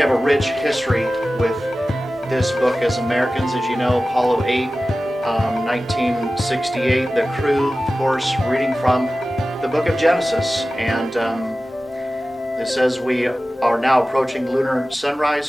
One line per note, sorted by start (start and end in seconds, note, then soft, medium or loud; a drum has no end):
0.00 0.26 E5 medium
0.07 0.24 G2 medium
0.07 0.25 E3 medium
0.07 0.24 C4 medium
0.07 0.22 G4 medium
0.07 bodhran soft
0.23 0.39 E3 soft
0.23 0.40 C4 soft
0.23 0.40 G4 medium
0.23 0.40 F5 medium
0.32 bodhran soft
0.40 0.57 G2 medium
0.40 0.58 E3 medium
0.40 0.57 C4 medium
0.40 0.55 G4 medium
0.40 0.76 E5 medium
0.40 bodhran medium
0.56 0.73 E3 soft
0.56 0.74 C4 soft
0.56 0.73 G4 medium
0.73 0.88 G2 medium
0.73 0.88 E3 medium
0.73 0.90 C4 medium
0.73 0.91 G4 medium
0.73 0.89 C5 medium
0.73 bodhran medium
0.89 1.07 C3 medium
0.89 1.07 E3 medium
0.89 1.06 A3 medium
0.89 1.04 E4 medium
0.89 1.27 C5 loud
0.89 bodhran medium
1.05 1.22 E3 medium
1.05 1.23 A3 medium
1.05 1.22 E4 medium
1.05 bodhran medium
1.22 1.39 C3 medium
1.22 1.39 E3 medium
1.22 1.39 A3 medium
1.22 1.38 E4 medium
1.22 1.40 B4 medium
1.22 bodhran medium
1.39 1.55 C3 medium
1.39 1.57 E3 medium
1.39 1.57 A3 medium
1.39 1.57 E4 medium
1.39 1.56 A4 medium
1.39 bodhran medium
1.57 1.73 C3 soft
1.57 1.74 E3 medium
1.57 1.72 A3 medium
1.57 1.71 E4 medium
1.57 1.74 C5 medium
1.57 bodhran soft
1.72 1.88 E3 soft
1.72 1.88 A3 soft
1.72 1.89 E4 medium
1.72 1.90 D5 medium
1.72 bodhran medium
1.81 bodhran soft
1.88 2.06 C3 medium
1.88 2.07 E3 medium
1.88 2.05 A3 medium
1.88 2.04 E4 medium
1.88 2.03 E5 medium
1.88 bodhran medium
2.01 2.10 F5 medium
2.05 2.23 E3 soft
2.05 2.23 A3 soft
2.05 2.22 E4 soft
2.05 2.20 E5 medium
2.18 2.27 D5 medium
2.23 2.38 C3 medium
2.23 2.39 E3 medium
2.23 2.40 A3 medium
2.23 2.41 E4 medium
2.23 2.41 E5 medium
2.23 bodhran medium
2.39 2.57 C3 medium
2.39 2.57 F3 medium
2.39 2.56 A3 medium
2.39 2.55 F4 medium
2.39 2.77 C5 medium
2.39 bodhran medium
2.56 2.73 F3 soft
2.56 2.74 A3 medium
2.56 2.73 F4 medium
2.56 bodhran medium
2.73 2.89 C3 medium
2.73 2.90 F3 medium
2.73 2.89 A3 medium
2.73 2.88 F4 medium
2.73 2.90 E5 medium
2.73 bodhran medium
2.89 3.07 C3 medium
2.89 3.07 F3 medium
2.89 3.07 A3 medium
2.89 3.07 F4 medium
2.89 3.27 F5 medium
2.89 bodhran medium
3.06 3.23 C3 medium
3.06 3.24 F3 medium
3.06 3.23 A3 medium
3.06 bodhran soft
3.10 3.22 F4 medium
3.22 3.40 A3 soft
3.22 3.39 F4 soft
3.22 3.41 G5 medium
3.22 bodhran medium
3.26 3.40 F3 soft
3.31 bodhran soft
3.39 3.57 C3 medium
3.39 3.58 F3 medium
3.39 3.57 A3 medium
3.39 3.54 F4 medium
3.39 3.77 A5 loud
3.39 bodhran medium
3.55 3.73 F3 soft
3.55 3.73 A3 soft
3.55 3.72 F4 soft
3.73 3.88 C3 medium
3.73 3.89 F3 medium
3.73 3.90 A3 medium
3.73 3.91 F4 medium
3.73 3.90 G5 loud
3.73 bodhran soft
3.89 4.06 G2 medium
3.89 4.07 D3 medium
3.89 4.07 B3 medium
3.89 4.05 G4 medium
3.89 4.27 G5 loud
3.89 bodhran medium
4.06 4.22 D3 soft
4.06 4.23 B3 medium
4.06 4.22 G4 soft
4.06 bodhran medium
4.22 4.39 G2 medium
4.22 4.38 D3 medium
4.22 4.38 B3 medium
4.22 4.37 G4 medium
4.22 4.40 A5 loud
4.22 bodhran soft
4.38 4.55 G2 medium
4.38 4.56 D3 medium
4.38 4.57 B3 medium
4.38 4.56 G4 medium
4.38 4.72 G5 medium
4.38 bodhran medium
4.56 4.73 G2 medium
4.56 4.73 D3 medium
4.56 4.73 B3 medium
4.56 4.71 G4 medium
4.56 bodhran soft
4.72 4.88 D3 soft
4.72 4.89 B3 soft
4.72 4.89 G4 medium
4.72 4.92 E5 medium
4.72 bodhran medium
4.81 bodhran soft
4.89 5.06 G2 medium
4.89 5.07 D3 medium
4.89 5.06 B3 medium
4.89 5.04 G4 medium
4.89 5.40 D5 medium
4.89 bodhran medium
5.06 5.22 D3 soft
5.06 5.23 B3 soft
5.06 5.22 G4 soft
5.22 5.38 G2 medium
5.22 5.38 D3 medium
5.22 5.40 B3 medium
5.22 5.40 G4 medium
5.22 bodhran medium
5.39 5.56 C3 medium
5.39 5.57 D3 medium
5.39 5.56 A3 medium
5.39 5.54 F4 medium
5.39 5.69 F5 medium
5.39 bodhran medium
5.55 5.72 D3 soft
5.55 5.73 A3 medium
5.55 5.72 F4 medium
5.55 bodhran medium
5.72 5.88 C3 medium
5.72 5.88 D3 medium
5.72 5.88 A3 medium
5.72 5.87 F4 medium
5.72 bodhran medium
5.88 6.04 C3 soft
5.88 6.05 D3 medium
5.88 6.06 A3 medium
5.88 6.06 F4 medium
5.88 6.21 F5 medium
5.88 bodhran medium
6.05 6.22 C3 medium
6.05 6.23 D3 medium
6.05 6.21 A3 medium
6.05 6.20 F4 medium
6.05 bodhran soft
6.21 6.38 D3 soft
6.21 6.38 A3 soft
6.21 6.38 F4 soft
6.21 bodhran medium
6.25 6.39 G5 medium
6.32 bodhran soft
6.38 6.56 C3 medium
6.38 6.57 D3 medium
6.38 6.57 A3 medium
6.38 6.55 F4 medium
6.38 bodhran loud
6.43 6.78 F5 loud
6.56 6.73 D3 soft
6.56 6.73 A3 soft
6.56 6.73 F4 soft
6.72 6.88 C3 medium
6.72 6.89 D3 medium
6.72 6.89 A3 medium
6.72 6.90 F4 medium
6.72 bodhran medium
6.77 6.91 C5 medium
6.89 7.06 C3 medium
6.89 7.07 E3 medium
6.89 7.06 A3 medium
6.89 7.04 G4 medium
6.89 7.06 C5 medium
6.89 bodhran medium
7.06 7.21 E3 medium
7.06 7.23 A3 soft
7.06 7.22 G4 medium
7.06 7.28 E5 loud
7.06 bodhran medium
7.21 7.38 C3 medium
7.21 7.38 E3 medium
7.21 7.37 A3 medium
7.21 7.37 G4 medium
7.21 bodhran medium
7.26 7.40 G5 loud
7.38 7.55 C3 medium
7.38 7.56 E3 medium
7.38 7.56 A3 medium
7.38 7.56 G4 medium
7.38 bodhran medium
7.42 7.61 G5 loud
7.57 7.72 C3 medium
7.57 7.73 E3 medium
7.57 7.73 A3 medium
7.57 7.71 G4 medium
7.57 7.74 B5 loud
7.57 bodhran soft
7.72 7.88 E3 soft
7.72 7.88 A3 medium
7.72 7.88 G4 soft
7.72 7.92 A5 loud
7.72 bodhran medium
7.81 bodhran soft
7.88 8.06 C3 medium
7.88 8.06 E3 medium
7.88 8.06 A3 medium
7.88 8.04 G4 medium
7.88 8.02 G5 medium
7.88 bodhran medium
8.00 8.16 A5 medium
8.05 8.22 E3 soft
8.05 8.23 A3 soft
8.05 8.22 G4 soft
8.14 8.22 G5 medium
8.22 8.38 C3 medium
8.22 8.39 E3 medium
8.22 8.39 A3 medium
8.22 8.40 G4 medium
8.22 8.43 G5 loud
8.22 bodhran medium
8.39 8.56 B2 medium
8.39 8.56 F3 medium
8.39 8.57 D4 medium
8.39 8.55 G4 medium
8.39 8.76 E5 loud
8.39 bodhran medium
8.56 8.72 F3 soft
8.56 8.73 D4 soft
8.56 8.72 G4 medium
8.56 bodhran medium
8.72 8.88 B2 medium
8.72 8.89 F3 medium
8.72 8.88 D4 medium
8.72 8.88 G4 medium
8.72 8.92 D5 medium
8.72 bodhran medium
8.88 9.05 B2 medium
8.88 9.06 F3 medium
8.88 9.07 D4 medium
8.88 9.06 G4 medium
8.88 9.25 E5 medium
8.88 bodhran medium
9.06 9.22 B2 medium
9.06 9.23 F3 medium
9.06 9.22 D4 medium
9.06 9.20 G4 medium
9.21 9.38 F3 soft
9.21 9.38 D4 soft
9.21 9.38 G4 medium
9.21 9.57 F5 medium
9.21 bodhran medium
9.30 bodhran soft
9.38 9.56 B2 medium
9.38 9.56 F3 medium
9.38 9.55 D4 medium
9.38 9.54 G4 medium
9.38 bodhran medium
9.55 9.72 F3 soft
9.55 9.72 D4 soft
9.55 9.72 G4 soft
9.55 9.72 F5 medium
9.72 9.87 B2 medium
9.72 9.88 F3 medium
9.72 9.89 D4 medium
9.72 9.89 G4 medium
9.72 9.88 E5 medium
9.72 bodhran medium
9.88 10.06 G2 medium
9.88 10.06 E3 medium
9.88 10.06 C4 medium
9.88 10.04 G4 medium
9.88 11.03 E5 loud
9.88 bodhran medium
10.05 10.21 E3 soft
10.05 10.22 C4 soft
10.05 10.22 G4 medium
10.05 bodhran medium
10.21 10.38 G2 medium
10.21 10.38 E3 medium
10.21 10.38 C4 medium
10.21 10.37 G4 medium
10.38 10.53 G2 medium
10.38 10.55 E3 medium
10.38 10.56 C4 medium
10.38 10.56 G4 medium
10.38 bodhran medium
10.54 10.71 G2 medium
10.54 10.72 E3 medium
10.54 10.72 C4 medium
10.54 10.70 G4 medium
10.54 bodhran soft
10.71 10.87 E3 soft
10.71 10.88 C4 soft
10.71 10.88 G4 soft
10.71 bodhran medium
10.79 bodhran soft
10.87 11.06 G2 medium
10.87 11.06 E3 medium
10.87 11.06 C4 medium
10.87 11.04 G4 loud
10.87 bodhran medium
11.05 11.21 E3 soft
11.05 11.22 C4 soft
11.05 11.22 G4 medium
11.21 11.38 G2 medium
11.21 11.39 E3 medium
11.21 11.39 C4 medium
11.21 11.40 G4 medium
11.21 bodhran medium
11.30 11.39 F5 medium
11.37 14.95 C3 medium
11.37 14.95 C4 medium
11.37 11.71 E5 medium
11.71 11.90 D5 medium
11.88 12.23 E5 medium
12.22 12.39 F5 medium
12.38 12.71 E5 medium
12.70 12.88 C5 medium
12.89 13.23 C5 medium
13.22 13.40 B4 medium
13.38 13.56 A4 medium
13.56 13.75 C5 medium
13.73 13.91 D5 medium
13.89 14.34 E5 medium
14.32 14.43 D5 medium
14.41 14.77 C5 medium
14.75 14.90 E5 medium
14.90 14.95 F5 medium